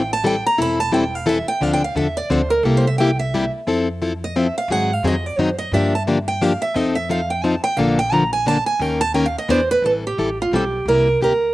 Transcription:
Already playing: upright bass A1, steel-string acoustic guitar G5
0.13 steel-string acoustic guitar A5
0.24 steel-string acoustic guitar E3 G3 C4 E4 A4 G5
0.46 steel-string acoustic guitar A#5
0.58 upright bass E1, steel-string acoustic guitar E3 G3 C4 E4 A4 B5
0.80 steel-string acoustic guitar A5
0.92 steel-string acoustic guitar E3 G3 C4 E4 A4 G5
1.15 steel-string acoustic guitar F5
1.26 steel-string acoustic guitar E3 G3 C4 E4 A4 E5
1.48 steel-string acoustic guitar G5
1.60 upright bass D2, steel-string acoustic guitar D3 F3 C4 D4 A4 F5
1.73 steel-string acoustic guitar G5
1.84 steel-string acoustic guitar F5
1.95 upright bass E2, steel-string acoustic guitar D3 F3 C4 D4 A4 E5
2.17 steel-string acoustic guitar D5
2.30 upright bass D2, steel-string acoustic guitar D3 F3 C4 D4 A4 C5
2.50 steel-string acoustic guitar A#4
2.63 upright bass C2, steel-string acoustic guitar C3 G3 A#3 E4 G4 A4
2.77 steel-string acoustic guitar C5
2.87 steel-string acoustic guitar E5
2.98 steel-string acoustic guitar C3 G3 A#3 E4 G4 G5
3.19 steel-string acoustic guitar E5
3.34 steel-string acoustic guitar C3 G3 A#3 E4 G4
3.67 upright bass F2, steel-string acoustic guitar F3 C4 E4 A4
4.02 steel-string acoustic guitar F3 C4 E4 A4
4.24 steel-string acoustic guitar D#5
4.36 steel-string acoustic guitar F3 C4 E4 A4 E5
4.58 steel-string acoustic guitar F5
4.68 upright bass G#2, steel-string acoustic guitar D#3 F#3 C4 D#4 G#4
4.72 steel-string acoustic guitar F#5
4.93 steel-string acoustic guitar F5
5.03 upright bass F2, steel-string acoustic guitar D#3 F#3 C4 D#4 G#4
5.07 steel-string acoustic guitar D#5
5.26 steel-string acoustic guitar D5
5.38 upright bass F#2, steel-string acoustic guitar D#3 F#3 C4 D#4 G#4 C5
5.58 steel-string acoustic guitar D#5
5.72 upright bass G2, steel-string acoustic guitar D3 F3 A#3 D4 G4 E5
5.95 steel-string acoustic guitar A5
6.07 steel-string acoustic guitar D3 F3 A#3 D4 G4
6.28 steel-string acoustic guitar G5
6.41 steel-string acoustic guitar D3 F3 A#3 D4 G4 F5
6.62 steel-string acoustic guitar E5
6.74 upright bass F2, steel-string acoustic guitar F3 C4 D#4 A4 D#5
6.95 steel-string acoustic guitar E5
7.09 steel-string acoustic guitar F3 C4 D#4 A4 F5
7.30 steel-string acoustic guitar G5
7.44 steel-string acoustic guitar F3 C4 D#4 A4 A5
7.64 steel-string acoustic guitar G5
7.77 upright bass A#1, steel-string acoustic guitar D3 F3 A#3 D4 A4 F5
7.99 steel-string acoustic guitar G5
8.12 steel-string acoustic guitar D3 F3 A#3 D4 A4 A#5
8.33 steel-string acoustic guitar G#5
8.46 steel-string acoustic guitar D3 F3 A#3 D4 A4 A5
8.66 steel-string acoustic guitar G#5
8.79 upright bass D#2, steel-string acoustic guitar D#3 A#3 C#4 G4 A#4 G5
9.01 steel-string acoustic guitar A5
9.14 steel-string acoustic guitar D#3 A#3 C#4 G4 A#4 G5
9.26 steel-string acoustic guitar F5
9.38 steel-string acoustic guitar D#5
9.48 upright bass E2, steel-string acoustic guitar E3 B3 D4 G#4 C5 D5
9.71 steel-string acoustic guitar B4
9.82 upright bass A1, steel-string acoustic guitar E3 G3 C4 E4 A4
10.07 steel-string acoustic guitar G4
10.17 upright bass A1, steel-string acoustic guitar E3 G3 C4 E4 A4
10.42 steel-string acoustic guitar F4
10.51 upright bass B1, steel-string acoustic guitar E3 G3 C4 E4 A4
10.56 steel-string acoustic guitar G4
10.86 upright bass C2, steel-string acoustic guitar C3 G3 A#3 E4 G4 A#4
11.21 upright bass D2, steel-string acoustic guitar C3 G3 A#3 E4 G4 A#4

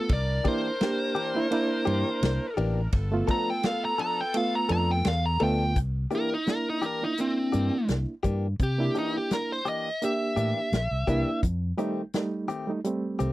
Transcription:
Already playing: reed electric piano A3 B3 F4, lead electric guitar A4
0.09 fingered electric bass C2, horn section D4 E4 A#4, lead electric guitar D5, kick, ride
0.44 clean electric guitar E3 A#3 D4 G4, reed electric piano A#3 D4 E4, lead electric guitar C5, kick, ride
0.81 reed electric piano A#3 D4 G4, snare, ride
1.15 clean electric guitar E3 A#3 D4 G4, ride
1.35 reed electric piano A#3 D4 E4
1.51 reed electric piano A#3 D4 E4, ride
1.85 fingered electric bass G2, clean electric guitar E3 A#3 D4 G4, ride
2.23 fingered electric bass C2, snare, ride
2.57 fingered electric bass A1, clean electric guitar E3 A#3 D4 G4, ride
2.93 fingered electric bass G1, horn section B3 F4 A4, kick, ride
3.12 reed electric piano A3 B3 F4
3.28 clean electric guitar F3 B3 D4 A4, lead electric guitar A#5, kick, ride
3.50 lead electric guitar G5
3.63 lead electric guitar F5, snare, ride
3.85 lead electric guitar A#5
3.98 clean electric guitar F3 B3 D4 A4, lead electric guitar A#5, ride
4.21 lead electric guitar G5
4.34 reed electric piano A3 B3 F4, lead electric guitar F5, ride
4.55 lead electric guitar A#5
4.69 fingered electric bass F2, clean electric guitar F3 B3 D4 A4, lead electric guitar A#5, ride
4.91 lead electric guitar G5
5.05 fingered electric bass E2, lead electric guitar F5, snare, ride
5.26 lead electric guitar A#5
5.40 fingered electric bass D2, clean electric guitar F3 B3 D4 A4, reed electric piano A3 B3 F4, lead electric guitar G5, ride
5.76 fingered electric bass C2, kick, closed hi-hat
6.11 clean electric guitar E3 A#3 D4 G4, reed electric piano A#3 D4 E4, closed hi-hat
6.15 lead electric guitar A#4
6.34 lead electric guitar D#4
6.47 reed electric piano A#3 D4 E4, lead electric guitar A#4, snare, closed hi-hat
6.69 lead electric guitar D#4
6.82 clean electric guitar E3 A#3 D4 G4, closed hi-hat
6.86 lead electric guitar A#4
7.02 reed electric piano A#3 D4 E4, lead electric guitar D#4
7.18 reed electric piano A#3 D4 E4, lead electric guitar C4, closed hi-hat
7.52 fingered electric bass G2, clean electric guitar E3 A#3 D4 G4, closed hi-hat
7.88 fingered electric bass C2, snare, closed hi-hat
8.23 fingered electric bass G2, clean electric guitar E3 A#3 D4 G4, kick, closed hi-hat
8.59 fingered electric bass C3, lead electric guitar G4, kick, closed hi-hat
8.78 reed electric piano A#3 D4 E4
8.95 clean electric guitar E3 A#3 D4 G4, lead electric guitar D#4, closed hi-hat
9.17 lead electric guitar G4
9.31 lead electric guitar A#4, snare, closed hi-hat
9.52 lead electric guitar C5
9.65 clean electric guitar E3 A#3 D4 G4, lead electric guitar D#5, closed hi-hat
10.02 reed electric piano A#3 D4 G4, lead electric guitar E5, closed hi-hat
10.36 fingered electric bass A2, clean electric guitar E3 A#3 D4 G4, closed hi-hat
10.72 fingered electric bass A#1, snare, closed hi-hat
10.91 fingered electric bass C2
11.07 fingered electric bass C2, clean electric guitar E3 A#3 D4 G4, reed electric piano A#3 D4 E4, kick, closed hi-hat
11.43 fingered electric bass F2, kick, closed hi-hat
11.77 clean electric guitar D#3 A3 C4 G4, reed electric piano G3 A3 D#4, closed hi-hat
12.14 reed electric piano G3 A3 D#4, snare, closed hi-hat
12.48 clean electric guitar D#3 A3 C4 G4, closed hi-hat
12.67 reed electric piano G3 A3 D#4
12.84 reed electric piano G3 A3 C4, closed hi-hat
13.19 fingered electric bass C2, clean electric guitar D#3 A3 C4 G4, closed hi-hat

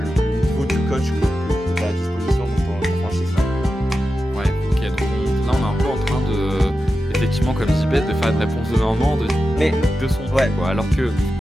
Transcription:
Already playing: fingered electric bass D#2, grand piano G3 A#3 D#4 G4
0.05 steel-string acoustic guitar A#3 D#4 G4, shaker
0.16 fingered electric bass A#1, nylon-string guitar A4, kick, shaker
0.32 steel-string acoustic guitar A#3 D#4 G4
0.43 fingered electric bass D2, steel-string acoustic guitar G3 A#3 D#4 G4, kick, shaker
0.61 shaker
0.70 fingered electric bass D#2, steel-string acoustic guitar D#3 G3 A#3 D#4 G4, nylon-string guitar G4, finger snap, shaker
0.96 fingered electric bass D#2, steel-string acoustic guitar G3 A#3 D#4 G4, shaker
1.12 steel-string acoustic guitar A#3 D#4 G4
1.21 fingered electric bass F2, steel-string acoustic guitar F3 C4 F4 A4, grand piano A3 C4 F4, nylon-string guitar G4, kick, shaker
1.25 grand piano C5
1.49 steel-string acoustic guitar F3 C4 F4 A4, nylon-string guitar A4, kick, shaker
1.66 fingered electric bass F2, shaker
1.76 steel-string acoustic guitar F3 C4 F4 A4, finger snap, shaker
2.04 shaker
2.20 steel-string acoustic guitar C4 F4 A4, shaker
2.28 fingered electric bass C2, nylon-string guitar G4, kick, shaker
2.45 steel-string acoustic guitar C4 F4 A4
2.56 fingered electric bass E2, steel-string acoustic guitar F3 C4 F4 A4, kick, shaker
2.82 fingered electric bass F2, steel-string acoustic guitar F3 C4 F4 A4, nylon-string guitar A4, finger snap, shaker
3.10 fingered electric bass F2, steel-string acoustic guitar F3 C4 F4 A4, shaker
3.27 steel-string acoustic guitar C4 F4 A4, shaker
3.36 fingered electric bass C2, steel-string acoustic guitar C3 G3 C4 E4 G4, grand piano G3 C4 E4 C5, nylon-string guitar E4, kick, shaker
3.63 steel-string acoustic guitar G3 C4 E4 G4, nylon-string guitar G4, kick, shaker
3.80 fingered electric bass C2
3.90 steel-string acoustic guitar C3 G3 C4 E4 G4, finger snap, shaker
4.18 shaker
4.33 steel-string acoustic guitar C4 E4 G4
4.45 fingered electric bass G1, nylon-string guitar A4, kick, shaker
4.61 steel-string acoustic guitar C4 E4 G4
4.71 fingered electric bass B1, steel-string acoustic guitar G3 C4 E4 G4, kick, shaker
4.89 shaker
4.98 fingered electric bass C2, steel-string acoustic guitar C3 G3 C4 E4 G4, nylon-string guitar G4, finger snap, shaker
5.25 fingered electric bass C2, steel-string acoustic guitar G3 C4 E4 G4, shaker
5.42 steel-string acoustic guitar C4 E4 G4, shaker
5.51 fingered electric bass G1, steel-string acoustic guitar G2 D3 G3, grand piano G3 B3 D4, nylon-string guitar G4, kick, shaker
5.55 steel-string acoustic guitar B3 D4 G4, grand piano B4
5.80 steel-string acoustic guitar G3 B3 D4 G4, nylon-string guitar A4, kick, shaker
5.96 fingered electric bass G1, shaker
6.07 steel-string acoustic guitar G2 D3 G3 B3 D4 G4, finger snap, shaker
6.33 nylon-string guitar G4, shaker
6.50 steel-string acoustic guitar G3 B3 D4 G4, shaker
6.60 fingered electric bass D2, nylon-string guitar G4, kick, shaker
6.77 steel-string acoustic guitar G3 B3 D4 G4
6.88 fingered electric bass F1, steel-string acoustic guitar G3 B3 D4 G4, kick, shaker
7.14 fingered electric bass G1, steel-string acoustic guitar G2 D3 G3 B3 D4 G4, nylon-string guitar B4, finger snap, shaker
7.42 fingered electric bass G1, steel-string acoustic guitar G3 B3 D4 G4, kick, shaker
7.58 steel-string acoustic guitar G3 B3 D4 G4
7.67 fingered electric bass D#2, steel-string acoustic guitar D#3 G3 A#3 D#4 G4, grand piano G3 A#3 D#4 A#4, nylon-string guitar D#4, kick, shaker
7.94 steel-string acoustic guitar G3 A#3 D#4 G4, nylon-string guitar G4, kick, shaker
8.11 fingered electric bass D#2
8.22 steel-string acoustic guitar D#3 G3 A#3 D#4 G4, finger snap, shaker
8.49 shaker
8.65 steel-string acoustic guitar A#3 D#4 G4
8.74 fingered electric bass A#1, nylon-string guitar A4, kick, shaker
8.91 steel-string acoustic guitar A#3 D#4 G4
9.00 fingered electric bass D2, steel-string acoustic guitar G3 A#3, nylon-string guitar A4, kick, shaker
9.05 steel-string acoustic guitar D#4 G4
9.28 fingered electric bass D#2, steel-string acoustic guitar D#3 G3 A#3 D#4 G4, nylon-string guitar G4, finger snap, shaker
9.56 fingered electric bass D#2, grand piano G3 A#3 D#4 A4, steel-string acoustic guitar G3 A#3 D#4, shaker
9.60 steel-string acoustic guitar G4
9.72 steel-string acoustic guitar A#3 D#4 G4, nylon-string guitar A4
9.81 fingered electric bass G1, steel-string acoustic guitar G2 D3 G3 B3 D4 G4, grand piano G3 B3 D4, nylon-string guitar B4, kick, shaker
9.85 grand piano B4
10.09 steel-string acoustic guitar G3 B3 D4 G4, kick, shaker
10.27 fingered electric bass G1, shaker
10.37 steel-string acoustic guitar G2 D3 G3 B3 D4 G4, finger snap, shaker
10.64 shaker
10.80 steel-string acoustic guitar G3 B3 D4 G4, shaker
10.92 fingered electric bass D2, kick, shaker
11.06 steel-string acoustic guitar G3 B3 D4 G4
11.17 fingered electric bass F1, steel-string acoustic guitar G3 B3 D4 G4, kick, shaker

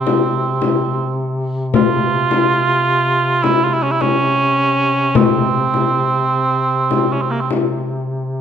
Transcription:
Already playing: duduk C3, cor anglais C4
0.07 frame drum
0.62 frame drum
1.74 cor anglais F4, frame drum
2.31 frame drum
3.43 cor anglais E4, frame drum
3.64 cor anglais F4
3.74 cor anglais E4
3.82 cor anglais C#4
3.91 cor anglais E4
4.01 cor anglais C#4, frame drum
5.15 cor anglais C4, frame drum
5.74 frame drum
6.91 frame drum
7.13 cor anglais C#4
7.22 cor anglais C4
7.31 cor anglais A#3
7.40 cor anglais C4
7.51 frame drum

